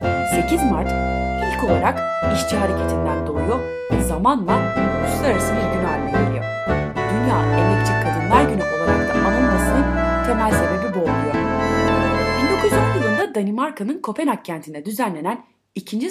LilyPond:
<<
  \new Staff \with { instrumentName = "Violin" } { \time 4/4 \key a \minor \tempo 4 = 109 r1 | r1 | r1 | r1 |
r1 | r4 b''8 a''8 c'''8. b''16 a''4 | }
  \new Staff \with { instrumentName = "Bandoneon" } { \time 4/4 \key a \minor f''4 g''8 f''4 a''8 f''8 e''8~ | e''8 d''8 c''8 c''8 b'4. r8 | e''4 f''8 e''4 a''16. g''32 f''8 e''8 | fis''8 b''4 a''4 g''16 fis''16 d''8 d''8~ |
d''4. c''8 e''8. e''16 d''8. b'16 | a'2. c''8 d''8 | }
  \new Staff \with { instrumentName = "Bandoneon" } { \time 4/4 \key a \minor r1 | r1 | <a c' g'>8 <a c' g'>2~ <a c' g'>8 <a c' g'>8 r8 | <a d' fis'>8 <a d' fis'>2~ <a d' fis'>8 <a d' fis'>8 r8 |
<gis d' e'>8 <gis d' e'>2~ <gis d' e'>8 <gis d' e'>8 r8 | <a c' e'>8 <a c' e'>2~ <a c' e'>8 <a c' e'>8 r8 | }
  \new Staff \with { instrumentName = "Nylon-string guitar" } { \time 4/4 \key a \minor <c f a c' f'>8 <c f a c' f'>8 r2 <c f a c' f'>8 r8 | <e a c' e'>8 <e a c' e'>8 r2 <b, e gis b e'>8 r8 | <e g c' e'>8 <e g c' e'>8 r2 <e g c' e'>8 r8 | <d a d' fis'>8 <d a d' fis'>8 r2 <d a d' fis'>8 r8 |
<b, d gis b e'>8 <b, d gis b e'>8 r2 <b, d gis b e'>8 r8 | <e a c' e'>8 <e a c' e'>8 r2 <e a c' e'>8 r8 | }
  \new Staff \with { instrumentName = "Double bass" } { \clef bass \time 4/4 \key a \minor f,8 c,2~ c,8 f,8 r8 | e,8 e,4. e,8 r8 b,,8 r8 | a,,8 e,,2~ e,,8 a,,8 r8 | d,8 a,,2~ a,,8 d,8 r8 |
e,8 b,,2~ b,,8 e,8 r8 | a,,8 e,,2~ e,,8 a,,8 r8 | }
>>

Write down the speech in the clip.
8 Mart ilk olarak işçi hareketinden doğuyor ve zamanla uluslararası bir gün haline geliyor. Dünya Emekçi Kadınlar Günü olarak da anılmasının temel sebebi bu oluyor. 1910 yılında Danimarka'nın Kopenhag kentinde düzenlenen 2.